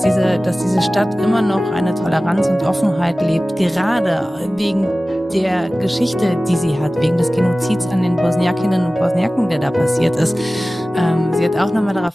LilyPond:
\new Staff \with { instrumentName = "Felt piano" } { \time 3/4 \key b \major \tempo 4 = 75 << { dis''4 gis''8 fis'8 gis'4 | cis''4 dis''4 cis''4 | cis''4 b'8 fis'8 gis'8 b'16 ais'16 | b'4 dis''4 cis''4 |
b'4 fis'8 fis'8 gis'4 | } \\ { b,16 <gis dis'>16 gis16 <gis dis'>16 fis16 <gis dis'>16 gis16 <gis dis'>8 <gis dis'>16 fis16 <gis dis'>16 | cis16 <cis' dis'>16 cis'16 <cis' dis'>16 gis16 <cis' dis'>16 cis'16 <cis' dis'>8 <cis' dis'>16 gis16 <cis' dis'>16 | e,16 <cis' e'>16 gis16 <cis' e'>16 b,16 <cis' e'>16 gis16 <cis' e'>8 <cis' e'>16 b,16 <cis' e'>16 | b,16 <dis' fis'>16 fis16 <dis' fis'>16 b16 <dis' fis'>16 fis16 <dis' fis'>8 <dis' fis'>16 b16 <dis' fis'>16 |
b,16 <dis' fis'>16 gis16 <dis' fis'>16 fis16 <dis' fis'>16 gis16 <dis' fis'>8 <dis' fis'>16 fis16 <dis' fis'>16 | } >> }